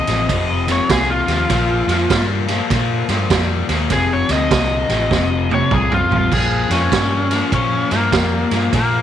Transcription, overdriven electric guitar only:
0.07 F2 C3
0.29 F2 C3
0.67 F2 C3
0.89 F2 D3
1.27 F2 C3
1.49 A#2 F3
1.88 A#2 F3
2.09 A#2 G3
2.48 A#2 F3
2.70 A#2 F3
3.09 A#2 F3
3.30 A#2 G3
3.69 A#2 F3
3.90 F2 C3
4.29 F2 C3
4.51 F2 D3
4.88 F2 C3
5.11 F2 C3
5.49 F2 C3
5.71 F2 D3
6.09 F2 C3
6.32 A#2 F3
6.70 A#2 F3
6.92 A#2 G3
7.31 A#2 F3
7.52 A#2 F3
7.90 A#2 F3
8.12 A#2 G3
8.51 A#2 F3
8.73 A#2 F3

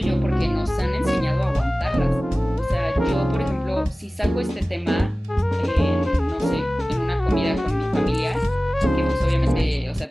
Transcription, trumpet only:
0.31 F#4
0.45 F4
0.68 G#4
0.82 B4
1.07 C#5
1.20 C5
1.45 C#5
1.60 F5
1.84 D#5
1.99 C#5
2.22 F4
2.37 A4
2.59 C5
2.76 C#5
3.00 A#4
3.14 F4
3.37 C#4
3.52 C4
3.76 D#4
5.29 G#4
5.43 A#4
5.68 C5
5.82 C#5
6.06 C5
6.19 G#4
6.43 A#4
6.59 B4
6.81 A4
6.97 G#4
7.20 F#4
7.34 E4
7.57 F#4
7.71 G4
7.95 G#4
8.10 A4
8.34 A#4
8.49 B4
8.74 C#5
8.86 C5

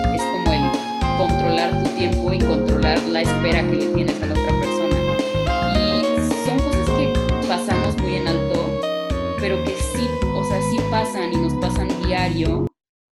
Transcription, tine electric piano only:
Already playing: A#3 C#4 G#4 C5
1.28 A#3 F4 G4 C#5
2.40 A#3 E4 G#4 A#4
2.49 C5
3.51 G#3 D#4 F4 C5
5.75 A#3 D#4 F#4 C5
5.83 C#5
6.86 A#3 F#4 G#4 C5
7.97 F3 C#4 D#4 A#4
10.21 G#3 B3 F#4 A#5
11.33 F3 B3 D#4 A#5
12.44 F#3 A#3 F4 G#4

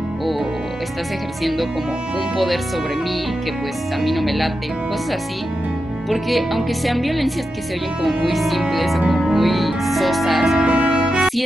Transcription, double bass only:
Already playing: E1
0.39 B1
0.88 E1
1.35 B1
2.07 F#2
2.56 B1
3.03 B1
3.74 F#2
4.22 B1
4.69 A1
5.41 E2
5.88 A1
6.37 E1
7.08 B1
7.56 E1
8.06 A1
8.78 E2
9.26 A1
9.73 F#1
10.43 C#2
10.90 F#1

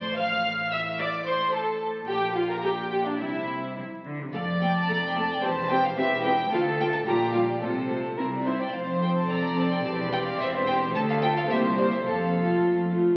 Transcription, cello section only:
Already playing: A2
2.09 A#2
3.20 C3
3.77 C3
4.06 D3
4.20 C3
4.33 F2
4.89 F2
5.44 E2
5.98 E2
6.52 D2
7.07 A#2
7.62 C3
8.19 C3
8.76 F2
9.31 F2
9.86 E2
10.40 E2
10.95 D2
11.50 C2
12.06 F2
12.63 F2

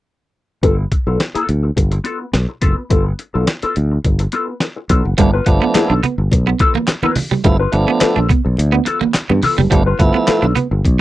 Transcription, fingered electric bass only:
0.63 G1
1.07 B1
1.35 muted fingered electric bass stroke
1.49 D2
1.77 G1
2.34 B1
2.62 F#1
2.91 G1
3.35 B1
3.63 muted fingered electric bass stroke
3.77 D2
4.05 G1
4.90 B1
5.05 F#1
5.18 G1
5.47 G1
5.75 muted fingered electric bass stroke
5.90 B1
6.18 G1
6.32 B1
7.45 G1
7.73 G1
8.03 muted fingered electric bass stroke
8.17 A#1
8.46 B1
8.58 D2
9.30 G2
9.59 F#1
9.72 G1
10.00 G1
10.28 muted fingered electric bass stroke
10.43 B1
10.71 G1
10.85 B1

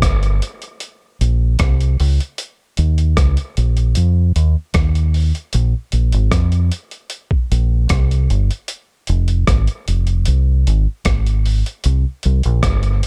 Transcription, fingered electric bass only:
0.03 G1
1.21 A#1
1.60 C2
2.00 C#2
2.78 D#2
3.17 C#2
3.58 A#1
3.97 F2
4.36 D#2
4.75 D#2
5.55 A#1
5.93 A#1
6.14 G#1
6.32 F2
7.52 A#1
7.91 C2
8.30 G1
9.09 F1
9.48 G#1
9.88 F1
10.28 C2
10.67 G#1
11.06 G#1
11.85 C2
12.25 C2
12.45 A#1
12.64 G1

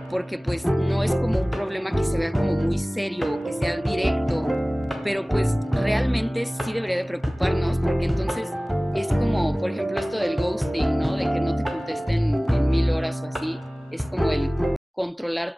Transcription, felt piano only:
Already playing: C3 A#3 E4 D5
0.64 F3 E4 G4
0.69 A4
1.07 F3 E4 G4
1.11 C5
1.91 F3 E4 G4
1.96 A4
2.34 G3 D4 F4
2.39 A#4
3.21 D4 A#4
3.45 E4 C5
3.63 F4 D5
3.87 A4 F5
4.03 D3 C4 F4
4.07 E5
4.45 D3 C4 F4
4.50 C5
5.29 D3 C4 F4
5.34 A4
5.72 C3 A#3 E4
5.76 D5
7.41 F3 E4 G4
7.46 A4
7.83 F3 E4 G4
7.87 C5
8.28 C5 A5
8.52 G5
8.70 A4 F5
8.95 G4 E5
9.10 G3 D4 F4
9.15 A#4
9.54 D4 A#4
9.79 F4 D5
9.96 G4 E5
10.21 F4 D5
10.38 E4 C5
10.63 D4 A#4
10.79 D3 C4 F4
10.83 E5
11.21 D3 C4 F4
11.25 F5
11.65 C5 A5
11.90 A4 F5
12.33 G4 E5
12.48 C3 A#3 E4
12.53 D5
14.17 F3 E4 G4
14.22 A4
14.59 F3 E4 G4
14.64 C5

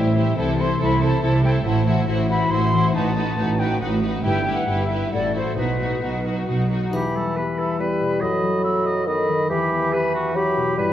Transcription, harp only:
Already playing: A2 E3 G3 E4 G4
0.17 E3
0.38 C3
0.59 A3
0.81 E4
1.03 A4
1.24 E4
1.44 A3
1.66 A2
1.87 E3
2.08 E4
2.30 F#4
2.51 E4
2.73 E3
2.95 A2
3.16 A3
3.38 D#4
3.60 F#4
3.82 D#4
4.03 A3
4.25 G2
4.47 G3
4.69 E4
4.91 G4
5.13 A2
5.35 E4 F#4
5.58 B2
5.81 B3
6.03 D#4
6.26 F#4
6.48 D#4
6.71 B3
6.93 E2
7.15 G3
7.36 B3
7.59 E4
7.80 B3
8.01 B2
8.22 F#2
8.44 F#3
8.64 B3
8.86 A4
9.07 B3
9.29 D#3
9.50 E2
9.72 B3
9.93 E4
10.14 G4
10.36 E4
10.56 B2
10.78 G2

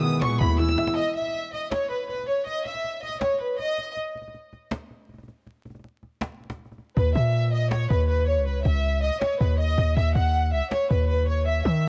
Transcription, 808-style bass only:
Already playing: D#3
0.22 A#2
0.41 D#2
6.97 D#2
7.15 A#2
7.90 D#2
8.37 C#2
8.65 C#2
9.41 D#2
9.78 D#2
9.97 D#2
10.15 D#2
10.53 C#2
10.90 D#2
11.65 D#3

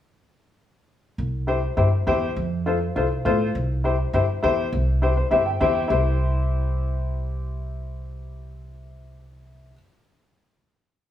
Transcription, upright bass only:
1.18 C2
1.77 G2
2.07 E2
2.36 F2
2.96 C2
3.25 A2
3.55 C2
4.13 G2
4.44 E2
4.73 C2
5.31 G2
5.61 E2
5.90 C2

